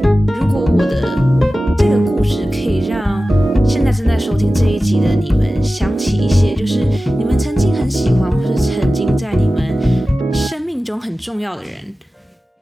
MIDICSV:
0, 0, Header, 1, 5, 480
1, 0, Start_track
1, 0, Tempo, 502092
1, 40, Time_signature, 7, 3, 24, 8
1, 10065, End_track
2, 0, Start_track
2, 0, Title_t, "Nylon-string guitar"
2, 0, Program_c, 0, 24
2, 39, Note_on_c, 0, 68, 83
2, 104, Note_off_c, 0, 68, 0
2, 269, Note_on_c, 0, 70, 89
2, 721, Note_off_c, 0, 70, 0
2, 758, Note_on_c, 0, 73, 87
2, 981, Note_off_c, 0, 73, 0
2, 985, Note_on_c, 0, 70, 78
2, 1327, Note_off_c, 0, 70, 0
2, 1350, Note_on_c, 0, 72, 81
2, 1470, Note_off_c, 0, 72, 0
2, 1473, Note_on_c, 0, 70, 79
2, 1710, Note_on_c, 0, 68, 79
2, 1724, Note_off_c, 0, 70, 0
2, 3115, Note_off_c, 0, 68, 0
2, 10065, End_track
3, 0, Start_track
3, 0, Title_t, "Tonewheel organ"
3, 0, Program_c, 1, 16
3, 520, Note_on_c, 1, 54, 67
3, 520, Note_on_c, 1, 58, 62
3, 528, Note_on_c, 1, 61, 64
3, 528, Note_on_c, 1, 63, 64
3, 531, Note_on_c, 1, 65, 68
3, 858, Note_off_c, 1, 54, 0
3, 858, Note_off_c, 1, 58, 0
3, 862, Note_off_c, 1, 61, 0
3, 862, Note_off_c, 1, 63, 0
3, 864, Note_off_c, 1, 65, 0
3, 997, Note_on_c, 1, 54, 70
3, 1003, Note_on_c, 1, 58, 58
3, 1008, Note_on_c, 1, 63, 67
3, 1009, Note_on_c, 1, 61, 69
3, 1015, Note_on_c, 1, 65, 80
3, 1336, Note_off_c, 1, 54, 0
3, 1339, Note_off_c, 1, 58, 0
3, 1342, Note_off_c, 1, 61, 0
3, 1342, Note_off_c, 1, 63, 0
3, 1345, Note_off_c, 1, 65, 0
3, 1480, Note_on_c, 1, 54, 69
3, 1484, Note_on_c, 1, 58, 67
3, 1491, Note_on_c, 1, 61, 68
3, 1491, Note_on_c, 1, 65, 76
3, 1493, Note_on_c, 1, 63, 68
3, 1649, Note_off_c, 1, 54, 0
3, 1651, Note_off_c, 1, 58, 0
3, 1654, Note_off_c, 1, 61, 0
3, 1654, Note_off_c, 1, 65, 0
3, 1655, Note_off_c, 1, 63, 0
3, 1711, Note_on_c, 1, 54, 71
3, 1714, Note_on_c, 1, 58, 74
3, 1717, Note_on_c, 1, 61, 73
3, 1720, Note_on_c, 1, 63, 71
3, 1727, Note_on_c, 1, 66, 89
3, 1884, Note_off_c, 1, 54, 0
3, 1886, Note_off_c, 1, 58, 0
3, 1887, Note_off_c, 1, 61, 0
3, 1889, Note_off_c, 1, 63, 0
3, 1892, Note_off_c, 1, 66, 0
3, 1956, Note_on_c, 1, 54, 77
3, 1963, Note_on_c, 1, 58, 72
3, 1964, Note_on_c, 1, 61, 72
3, 1968, Note_on_c, 1, 63, 72
3, 1970, Note_on_c, 1, 66, 83
3, 2127, Note_off_c, 1, 54, 0
3, 2130, Note_off_c, 1, 58, 0
3, 2131, Note_off_c, 1, 61, 0
3, 2133, Note_off_c, 1, 63, 0
3, 2133, Note_off_c, 1, 66, 0
3, 2195, Note_on_c, 1, 54, 80
3, 2198, Note_on_c, 1, 58, 69
3, 2201, Note_on_c, 1, 61, 75
3, 2205, Note_on_c, 1, 63, 68
3, 2209, Note_on_c, 1, 65, 75
3, 2872, Note_off_c, 1, 54, 0
3, 2874, Note_off_c, 1, 58, 0
3, 2875, Note_off_c, 1, 61, 0
3, 2877, Note_off_c, 1, 63, 0
3, 2879, Note_off_c, 1, 65, 0
3, 2917, Note_on_c, 1, 80, 65
3, 3141, Note_off_c, 1, 80, 0
3, 3143, Note_on_c, 1, 54, 89
3, 3149, Note_on_c, 1, 58, 81
3, 3150, Note_on_c, 1, 75, 63
3, 3152, Note_on_c, 1, 61, 78
3, 3155, Note_on_c, 1, 63, 85
3, 3156, Note_on_c, 1, 65, 93
3, 3377, Note_off_c, 1, 58, 0
3, 3377, Note_off_c, 1, 75, 0
3, 3383, Note_off_c, 1, 61, 0
3, 3384, Note_off_c, 1, 63, 0
3, 3388, Note_on_c, 1, 58, 87
3, 3390, Note_off_c, 1, 54, 0
3, 3390, Note_on_c, 1, 59, 79
3, 3394, Note_on_c, 1, 61, 85
3, 3395, Note_on_c, 1, 63, 77
3, 3397, Note_off_c, 1, 65, 0
3, 3401, Note_on_c, 1, 66, 104
3, 3731, Note_off_c, 1, 58, 0
3, 3732, Note_off_c, 1, 59, 0
3, 3734, Note_off_c, 1, 61, 0
3, 3734, Note_off_c, 1, 63, 0
3, 3737, Note_off_c, 1, 66, 0
3, 3863, Note_on_c, 1, 58, 70
3, 3870, Note_on_c, 1, 59, 62
3, 3871, Note_on_c, 1, 61, 67
3, 3878, Note_on_c, 1, 63, 58
3, 3881, Note_on_c, 1, 68, 74
3, 3884, Note_on_c, 1, 66, 72
3, 4098, Note_off_c, 1, 63, 0
3, 4110, Note_on_c, 1, 63, 70
3, 4113, Note_off_c, 1, 66, 0
3, 4123, Note_off_c, 1, 58, 0
3, 4127, Note_off_c, 1, 59, 0
3, 4128, Note_off_c, 1, 61, 0
3, 4133, Note_off_c, 1, 68, 0
3, 4222, Note_on_c, 1, 58, 61
3, 4223, Note_off_c, 1, 63, 0
3, 4229, Note_on_c, 1, 59, 52
3, 4231, Note_on_c, 1, 61, 57
3, 4235, Note_on_c, 1, 63, 56
3, 4239, Note_on_c, 1, 68, 69
3, 4567, Note_off_c, 1, 58, 0
3, 4571, Note_off_c, 1, 59, 0
3, 4571, Note_off_c, 1, 61, 0
3, 4574, Note_off_c, 1, 63, 0
3, 4576, Note_off_c, 1, 68, 0
3, 4713, Note_on_c, 1, 58, 70
3, 4718, Note_on_c, 1, 59, 65
3, 4720, Note_on_c, 1, 61, 60
3, 4723, Note_on_c, 1, 63, 66
3, 4729, Note_on_c, 1, 66, 75
3, 4841, Note_on_c, 1, 65, 81
3, 4968, Note_off_c, 1, 58, 0
3, 4971, Note_off_c, 1, 59, 0
3, 4972, Note_off_c, 1, 61, 0
3, 4973, Note_off_c, 1, 63, 0
3, 4976, Note_off_c, 1, 66, 0
3, 5072, Note_off_c, 1, 65, 0
3, 5082, Note_on_c, 1, 58, 75
3, 5083, Note_on_c, 1, 59, 66
3, 5087, Note_on_c, 1, 61, 69
3, 5087, Note_on_c, 1, 66, 74
3, 5092, Note_on_c, 1, 63, 67
3, 5417, Note_off_c, 1, 58, 0
3, 5417, Note_off_c, 1, 59, 0
3, 5419, Note_off_c, 1, 61, 0
3, 5422, Note_off_c, 1, 63, 0
3, 5528, Note_off_c, 1, 66, 0
3, 5553, Note_on_c, 1, 58, 75
3, 5560, Note_on_c, 1, 61, 63
3, 5562, Note_on_c, 1, 59, 65
3, 5565, Note_on_c, 1, 63, 73
3, 5567, Note_on_c, 1, 68, 87
3, 5694, Note_on_c, 1, 66, 66
3, 5808, Note_off_c, 1, 58, 0
3, 5812, Note_off_c, 1, 59, 0
3, 5812, Note_off_c, 1, 61, 0
3, 5814, Note_off_c, 1, 63, 0
3, 5815, Note_off_c, 1, 68, 0
3, 5911, Note_on_c, 1, 58, 63
3, 5913, Note_on_c, 1, 59, 62
3, 5918, Note_off_c, 1, 66, 0
3, 5920, Note_on_c, 1, 61, 52
3, 5923, Note_on_c, 1, 63, 54
3, 5927, Note_on_c, 1, 68, 72
3, 6251, Note_off_c, 1, 58, 0
3, 6252, Note_off_c, 1, 59, 0
3, 6256, Note_off_c, 1, 61, 0
3, 6257, Note_off_c, 1, 63, 0
3, 6259, Note_off_c, 1, 68, 0
3, 6394, Note_on_c, 1, 58, 64
3, 6401, Note_on_c, 1, 59, 65
3, 6405, Note_on_c, 1, 61, 61
3, 6410, Note_on_c, 1, 63, 65
3, 6414, Note_on_c, 1, 68, 80
3, 6633, Note_on_c, 1, 66, 73
3, 6648, Note_off_c, 1, 58, 0
3, 6652, Note_off_c, 1, 59, 0
3, 6654, Note_off_c, 1, 61, 0
3, 6656, Note_off_c, 1, 63, 0
3, 6659, Note_off_c, 1, 68, 0
3, 6755, Note_on_c, 1, 56, 86
3, 6758, Note_on_c, 1, 59, 72
3, 6760, Note_off_c, 1, 66, 0
3, 6763, Note_on_c, 1, 63, 70
3, 6763, Note_on_c, 1, 64, 72
3, 6772, Note_on_c, 1, 66, 92
3, 6874, Note_on_c, 1, 68, 71
3, 7093, Note_off_c, 1, 56, 0
3, 7095, Note_off_c, 1, 59, 0
3, 7097, Note_off_c, 1, 63, 0
3, 7097, Note_off_c, 1, 64, 0
3, 7101, Note_off_c, 1, 66, 0
3, 7234, Note_on_c, 1, 56, 70
3, 7235, Note_on_c, 1, 59, 68
3, 7242, Note_on_c, 1, 64, 66
3, 7243, Note_on_c, 1, 63, 71
3, 7244, Note_on_c, 1, 66, 84
3, 7321, Note_off_c, 1, 68, 0
3, 7488, Note_off_c, 1, 56, 0
3, 7489, Note_off_c, 1, 59, 0
3, 7492, Note_off_c, 1, 64, 0
3, 7493, Note_off_c, 1, 63, 0
3, 7493, Note_off_c, 1, 66, 0
3, 7587, Note_on_c, 1, 56, 76
3, 7594, Note_on_c, 1, 59, 64
3, 7597, Note_on_c, 1, 63, 63
3, 7600, Note_on_c, 1, 64, 67
3, 7606, Note_on_c, 1, 66, 92
3, 7929, Note_off_c, 1, 56, 0
3, 7933, Note_off_c, 1, 59, 0
3, 7934, Note_off_c, 1, 63, 0
3, 7936, Note_off_c, 1, 64, 0
3, 7939, Note_off_c, 1, 66, 0
3, 7948, Note_on_c, 1, 70, 86
3, 7955, Note_on_c, 1, 58, 65
3, 8068, Note_on_c, 1, 59, 66
3, 8069, Note_on_c, 1, 56, 74
3, 8071, Note_on_c, 1, 63, 71
3, 8078, Note_on_c, 1, 64, 64
3, 8081, Note_on_c, 1, 66, 78
3, 8184, Note_off_c, 1, 70, 0
3, 8188, Note_off_c, 1, 58, 0
3, 8201, Note_off_c, 1, 63, 0
3, 8202, Note_off_c, 1, 56, 0
3, 8202, Note_off_c, 1, 64, 0
3, 8204, Note_on_c, 1, 68, 82
3, 8213, Note_on_c, 1, 56, 59
3, 8213, Note_on_c, 1, 63, 66
3, 8214, Note_on_c, 1, 64, 70
3, 8325, Note_off_c, 1, 59, 0
3, 8332, Note_off_c, 1, 66, 0
3, 8418, Note_off_c, 1, 56, 0
3, 8421, Note_off_c, 1, 63, 0
3, 8425, Note_off_c, 1, 64, 0
3, 8429, Note_on_c, 1, 56, 77
3, 8432, Note_on_c, 1, 63, 67
3, 8433, Note_off_c, 1, 68, 0
3, 8435, Note_on_c, 1, 59, 71
3, 8436, Note_on_c, 1, 64, 71
3, 8443, Note_on_c, 1, 66, 88
3, 8771, Note_off_c, 1, 56, 0
3, 8772, Note_off_c, 1, 63, 0
3, 8773, Note_off_c, 1, 59, 0
3, 8774, Note_off_c, 1, 64, 0
3, 8777, Note_off_c, 1, 66, 0
3, 8908, Note_on_c, 1, 56, 91
3, 8913, Note_on_c, 1, 59, 80
3, 8915, Note_on_c, 1, 63, 75
3, 8920, Note_on_c, 1, 64, 79
3, 8925, Note_on_c, 1, 66, 86
3, 9165, Note_off_c, 1, 56, 0
3, 9168, Note_off_c, 1, 59, 0
3, 9169, Note_off_c, 1, 63, 0
3, 9172, Note_off_c, 1, 64, 0
3, 9174, Note_off_c, 1, 66, 0
3, 9264, Note_on_c, 1, 56, 78
3, 9266, Note_on_c, 1, 59, 68
3, 9268, Note_on_c, 1, 63, 74
3, 9272, Note_on_c, 1, 66, 85
3, 9274, Note_on_c, 1, 64, 64
3, 9608, Note_off_c, 1, 56, 0
3, 9609, Note_off_c, 1, 59, 0
3, 9610, Note_off_c, 1, 63, 0
3, 9612, Note_off_c, 1, 66, 0
3, 9613, Note_off_c, 1, 64, 0
3, 9627, Note_on_c, 1, 73, 70
3, 9744, Note_on_c, 1, 56, 84
3, 9749, Note_on_c, 1, 59, 79
3, 9751, Note_on_c, 1, 63, 75
3, 9755, Note_on_c, 1, 68, 93
3, 9758, Note_on_c, 1, 64, 77
3, 9855, Note_off_c, 1, 73, 0
3, 9873, Note_on_c, 1, 80, 65
3, 10004, Note_off_c, 1, 56, 0
3, 10006, Note_off_c, 1, 59, 0
3, 10007, Note_off_c, 1, 63, 0
3, 10009, Note_off_c, 1, 68, 0
3, 10011, Note_off_c, 1, 64, 0
3, 10065, Note_off_c, 1, 80, 0
3, 10065, End_track
4, 0, Start_track
4, 0, Title_t, "Upright bass"
4, 0, Program_c, 2, 32
4, 33, Note_on_c, 2, 32, 98
4, 229, Note_off_c, 2, 32, 0
4, 393, Note_on_c, 2, 32, 95
4, 493, Note_off_c, 2, 32, 0
4, 633, Note_on_c, 2, 41, 95
4, 733, Note_off_c, 2, 41, 0
4, 875, Note_on_c, 2, 37, 83
4, 973, Note_off_c, 2, 37, 0
4, 1117, Note_on_c, 2, 36, 91
4, 1311, Note_off_c, 2, 36, 0
4, 1353, Note_on_c, 2, 39, 84
4, 1452, Note_off_c, 2, 39, 0
4, 1595, Note_on_c, 2, 39, 75
4, 1693, Note_off_c, 2, 39, 0
4, 1718, Note_on_c, 2, 44, 113
4, 1912, Note_off_c, 2, 44, 0
4, 2077, Note_on_c, 2, 32, 90
4, 2174, Note_off_c, 2, 32, 0
4, 2313, Note_on_c, 2, 32, 69
4, 2508, Note_off_c, 2, 32, 0
4, 2556, Note_on_c, 2, 30, 76
4, 2654, Note_off_c, 2, 30, 0
4, 2914, Note_on_c, 2, 44, 77
4, 3109, Note_off_c, 2, 44, 0
4, 3154, Note_on_c, 2, 30, 79
4, 3252, Note_off_c, 2, 30, 0
4, 3397, Note_on_c, 2, 32, 96
4, 3494, Note_off_c, 2, 32, 0
4, 3637, Note_on_c, 2, 32, 88
4, 3734, Note_off_c, 2, 32, 0
4, 3880, Note_on_c, 2, 39, 81
4, 3975, Note_off_c, 2, 39, 0
4, 4122, Note_on_c, 2, 32, 77
4, 4313, Note_off_c, 2, 32, 0
4, 4353, Note_on_c, 2, 30, 92
4, 4451, Note_off_c, 2, 30, 0
4, 4592, Note_on_c, 2, 44, 88
4, 4787, Note_off_c, 2, 44, 0
4, 4832, Note_on_c, 2, 32, 87
4, 4930, Note_off_c, 2, 32, 0
4, 5066, Note_on_c, 2, 32, 100
4, 5167, Note_off_c, 2, 32, 0
4, 5310, Note_on_c, 2, 32, 82
4, 5409, Note_off_c, 2, 32, 0
4, 5554, Note_on_c, 2, 39, 84
4, 5651, Note_off_c, 2, 39, 0
4, 5798, Note_on_c, 2, 32, 86
4, 5990, Note_off_c, 2, 32, 0
4, 6035, Note_on_c, 2, 30, 99
4, 6132, Note_off_c, 2, 30, 0
4, 6271, Note_on_c, 2, 44, 88
4, 6466, Note_off_c, 2, 44, 0
4, 6514, Note_on_c, 2, 32, 88
4, 6611, Note_off_c, 2, 32, 0
4, 6748, Note_on_c, 2, 37, 90
4, 6848, Note_off_c, 2, 37, 0
4, 6990, Note_on_c, 2, 37, 84
4, 7089, Note_off_c, 2, 37, 0
4, 7229, Note_on_c, 2, 32, 89
4, 7328, Note_off_c, 2, 32, 0
4, 7465, Note_on_c, 2, 37, 83
4, 7662, Note_off_c, 2, 37, 0
4, 7707, Note_on_c, 2, 35, 103
4, 7807, Note_off_c, 2, 35, 0
4, 7948, Note_on_c, 2, 49, 92
4, 8144, Note_off_c, 2, 49, 0
4, 8192, Note_on_c, 2, 37, 81
4, 8290, Note_off_c, 2, 37, 0
4, 8433, Note_on_c, 2, 37, 103
4, 8530, Note_off_c, 2, 37, 0
4, 8678, Note_on_c, 2, 37, 92
4, 8773, Note_off_c, 2, 37, 0
4, 8921, Note_on_c, 2, 32, 90
4, 9016, Note_off_c, 2, 32, 0
4, 9157, Note_on_c, 2, 37, 78
4, 9349, Note_off_c, 2, 37, 0
4, 9402, Note_on_c, 2, 35, 88
4, 9496, Note_off_c, 2, 35, 0
4, 9640, Note_on_c, 2, 49, 81
4, 9832, Note_off_c, 2, 49, 0
4, 9880, Note_on_c, 2, 37, 76
4, 9975, Note_off_c, 2, 37, 0
4, 10065, End_track
5, 0, Start_track
5, 0, Title_t, "Muted upright bass strokes"
5, 518, Note_on_c, 9, 29, 38
5, 614, Note_off_c, 9, 29, 0
5, 755, Note_on_c, 9, 29, 35
5, 851, Note_off_c, 9, 29, 0
5, 1958, Note_on_c, 9, 29, 37
5, 2054, Note_off_c, 9, 29, 0
5, 2795, Note_on_c, 9, 29, 32
5, 2891, Note_off_c, 9, 29, 0
5, 10065, End_track
0, 0, End_of_file